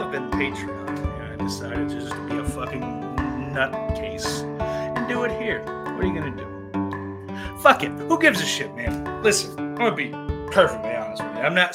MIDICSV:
0, 0, Header, 1, 3, 480
1, 0, Start_track
1, 0, Tempo, 711744
1, 217, Time_signature, 4, 2, 24, 8
1, 7808, End_track
2, 0, Start_track
2, 0, Title_t, "Kora"
2, 0, Program_c, 0, 46
2, 0, Note_on_c, 0, 50, 83
2, 0, Note_on_c, 0, 57, 77
2, 0, Note_on_c, 0, 66, 80
2, 0, Note_on_c, 0, 69, 72
2, 0, Note_on_c, 0, 71, 59
2, 108, Note_on_c, 0, 62, 64
2, 217, Note_on_c, 0, 43, 87
2, 251, Note_off_c, 0, 50, 0
2, 257, Note_off_c, 0, 66, 0
2, 345, Note_off_c, 0, 69, 0
2, 348, Note_on_c, 0, 69, 64
2, 457, Note_on_c, 0, 73, 64
2, 497, Note_off_c, 0, 62, 0
2, 589, Note_on_c, 0, 50, 82
2, 697, Note_off_c, 0, 71, 0
2, 699, Note_on_c, 0, 74, 63
2, 933, Note_off_c, 0, 43, 0
2, 941, Note_on_c, 0, 43, 84
2, 974, Note_off_c, 0, 57, 0
2, 1172, Note_off_c, 0, 50, 0
2, 1180, Note_on_c, 0, 50, 88
2, 1221, Note_off_c, 0, 73, 0
2, 1237, Note_off_c, 0, 69, 0
2, 1422, Note_on_c, 0, 71, 68
2, 1446, Note_off_c, 0, 74, 0
2, 1544, Note_off_c, 0, 50, 0
2, 1552, Note_on_c, 0, 50, 84
2, 1553, Note_on_c, 0, 74, 71
2, 1791, Note_on_c, 0, 76, 57
2, 1901, Note_on_c, 0, 59, 77
2, 2035, Note_on_c, 0, 67, 63
2, 2137, Note_off_c, 0, 50, 0
2, 2145, Note_on_c, 0, 50, 84
2, 2174, Note_off_c, 0, 43, 0
2, 2251, Note_off_c, 0, 71, 0
2, 2301, Note_off_c, 0, 74, 0
2, 2382, Note_off_c, 0, 67, 0
2, 2385, Note_on_c, 0, 67, 57
2, 2489, Note_off_c, 0, 76, 0
2, 2514, Note_on_c, 0, 57, 80
2, 2622, Note_on_c, 0, 69, 68
2, 2853, Note_off_c, 0, 50, 0
2, 2861, Note_on_c, 0, 50, 84
2, 3097, Note_off_c, 0, 57, 0
2, 3100, Note_on_c, 0, 57, 88
2, 3100, Note_on_c, 0, 66, 64
2, 3141, Note_off_c, 0, 67, 0
2, 3158, Note_off_c, 0, 59, 0
2, 3340, Note_off_c, 0, 66, 0
2, 3342, Note_on_c, 0, 66, 65
2, 3470, Note_off_c, 0, 57, 0
2, 3470, Note_off_c, 0, 69, 0
2, 3472, Note_on_c, 0, 69, 72
2, 3473, Note_on_c, 0, 57, 74
2, 3713, Note_on_c, 0, 71, 59
2, 3820, Note_off_c, 0, 66, 0
2, 3822, Note_on_c, 0, 66, 72
2, 3951, Note_on_c, 0, 62, 61
2, 4061, Note_on_c, 0, 43, 79
2, 4095, Note_off_c, 0, 50, 0
2, 4102, Note_off_c, 0, 66, 0
2, 4194, Note_off_c, 0, 71, 0
2, 4196, Note_on_c, 0, 71, 58
2, 4301, Note_on_c, 0, 73, 52
2, 4341, Note_off_c, 0, 62, 0
2, 4361, Note_off_c, 0, 69, 0
2, 4537, Note_off_c, 0, 43, 0
2, 4545, Note_on_c, 0, 43, 82
2, 4820, Note_off_c, 0, 57, 0
2, 4913, Note_on_c, 0, 55, 64
2, 5024, Note_on_c, 0, 74, 66
2, 5025, Note_off_c, 0, 71, 0
2, 5065, Note_off_c, 0, 73, 0
2, 5264, Note_on_c, 0, 50, 71
2, 5294, Note_off_c, 0, 55, 0
2, 5395, Note_on_c, 0, 69, 61
2, 5631, Note_on_c, 0, 55, 66
2, 5632, Note_on_c, 0, 76, 52
2, 5772, Note_off_c, 0, 74, 0
2, 5973, Note_off_c, 0, 50, 0
2, 5981, Note_on_c, 0, 50, 82
2, 6013, Note_off_c, 0, 43, 0
2, 6013, Note_off_c, 0, 55, 0
2, 6110, Note_on_c, 0, 66, 65
2, 6221, Note_on_c, 0, 67, 54
2, 6284, Note_off_c, 0, 69, 0
2, 6329, Note_off_c, 0, 76, 0
2, 6451, Note_off_c, 0, 50, 0
2, 6459, Note_on_c, 0, 50, 76
2, 6830, Note_on_c, 0, 62, 69
2, 6937, Note_on_c, 0, 69, 68
2, 7096, Note_off_c, 0, 66, 0
2, 7174, Note_off_c, 0, 67, 0
2, 7176, Note_on_c, 0, 57, 66
2, 7307, Note_on_c, 0, 64, 63
2, 7547, Note_off_c, 0, 62, 0
2, 7549, Note_on_c, 0, 62, 75
2, 7550, Note_on_c, 0, 71, 61
2, 7655, Note_off_c, 0, 64, 0
2, 7657, Note_on_c, 0, 64, 66
2, 7808, Note_off_c, 0, 50, 0
2, 7808, Note_off_c, 0, 57, 0
2, 7808, Note_off_c, 0, 62, 0
2, 7808, Note_off_c, 0, 64, 0
2, 7808, Note_off_c, 0, 69, 0
2, 7808, Note_off_c, 0, 71, 0
2, 7808, End_track
3, 0, Start_track
3, 0, Title_t, "Calabash"
3, 219, Note_on_c, 9, 36, 71
3, 219, Note_on_c, 9, 38, 78
3, 287, Note_off_c, 9, 36, 0
3, 287, Note_off_c, 9, 38, 0
3, 352, Note_on_c, 9, 38, 19
3, 420, Note_off_c, 9, 38, 0
3, 594, Note_on_c, 9, 38, 51
3, 661, Note_off_c, 9, 38, 0
3, 703, Note_on_c, 9, 36, 74
3, 771, Note_off_c, 9, 36, 0
3, 1183, Note_on_c, 9, 36, 66
3, 1183, Note_on_c, 9, 38, 21
3, 1250, Note_off_c, 9, 36, 0
3, 1250, Note_off_c, 9, 38, 0
3, 1425, Note_on_c, 9, 38, 69
3, 1492, Note_off_c, 9, 38, 0
3, 1559, Note_on_c, 9, 38, 21
3, 1627, Note_off_c, 9, 38, 0
3, 1665, Note_on_c, 9, 36, 61
3, 1732, Note_off_c, 9, 36, 0
3, 1802, Note_on_c, 9, 38, 54
3, 1869, Note_off_c, 9, 38, 0
3, 2144, Note_on_c, 9, 36, 67
3, 2144, Note_on_c, 9, 38, 75
3, 2211, Note_off_c, 9, 36, 0
3, 2211, Note_off_c, 9, 38, 0
3, 2386, Note_on_c, 9, 38, 22
3, 2454, Note_off_c, 9, 38, 0
3, 2518, Note_on_c, 9, 38, 51
3, 2586, Note_off_c, 9, 38, 0
3, 2625, Note_on_c, 9, 36, 69
3, 2693, Note_off_c, 9, 36, 0
3, 2870, Note_on_c, 9, 38, 60
3, 2938, Note_off_c, 9, 38, 0
3, 3110, Note_on_c, 9, 36, 71
3, 3177, Note_off_c, 9, 36, 0
3, 3348, Note_on_c, 9, 38, 76
3, 3415, Note_off_c, 9, 38, 0
3, 3484, Note_on_c, 9, 38, 22
3, 3551, Note_off_c, 9, 38, 0
3, 3587, Note_on_c, 9, 36, 37
3, 3654, Note_off_c, 9, 36, 0
3, 3715, Note_on_c, 9, 36, 44
3, 3783, Note_off_c, 9, 36, 0
3, 3826, Note_on_c, 9, 38, 52
3, 3894, Note_off_c, 9, 38, 0
3, 3953, Note_on_c, 9, 38, 52
3, 4021, Note_off_c, 9, 38, 0
3, 4065, Note_on_c, 9, 36, 59
3, 4132, Note_off_c, 9, 36, 0
3, 4193, Note_on_c, 9, 38, 38
3, 4261, Note_off_c, 9, 38, 0
3, 4672, Note_on_c, 9, 38, 51
3, 4740, Note_off_c, 9, 38, 0
3, 5023, Note_on_c, 9, 36, 60
3, 5023, Note_on_c, 9, 38, 20
3, 5091, Note_off_c, 9, 36, 0
3, 5091, Note_off_c, 9, 38, 0
3, 5156, Note_on_c, 9, 38, 48
3, 5224, Note_off_c, 9, 38, 0
3, 5636, Note_on_c, 9, 38, 54
3, 5704, Note_off_c, 9, 38, 0
3, 5741, Note_on_c, 9, 38, 21
3, 5808, Note_off_c, 9, 38, 0
3, 5980, Note_on_c, 9, 36, 67
3, 6047, Note_off_c, 9, 36, 0
3, 6110, Note_on_c, 9, 38, 46
3, 6178, Note_off_c, 9, 38, 0
3, 6588, Note_on_c, 9, 38, 51
3, 6655, Note_off_c, 9, 38, 0
3, 6697, Note_on_c, 9, 38, 19
3, 6764, Note_off_c, 9, 38, 0
3, 6938, Note_on_c, 9, 36, 64
3, 6938, Note_on_c, 9, 38, 19
3, 7005, Note_off_c, 9, 36, 0
3, 7005, Note_off_c, 9, 38, 0
3, 7067, Note_on_c, 9, 38, 47
3, 7135, Note_off_c, 9, 38, 0
3, 7552, Note_on_c, 9, 38, 52
3, 7619, Note_off_c, 9, 38, 0
3, 7658, Note_on_c, 9, 38, 21
3, 7726, Note_off_c, 9, 38, 0
3, 7808, End_track
0, 0, End_of_file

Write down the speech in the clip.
have been Patreon, and I decided just to be a fucking nutcase and do it here. What are you gonna do? Fuck it. Who gives a shit, man? Listen, I'm gonna be perfectly honest with you. I'm not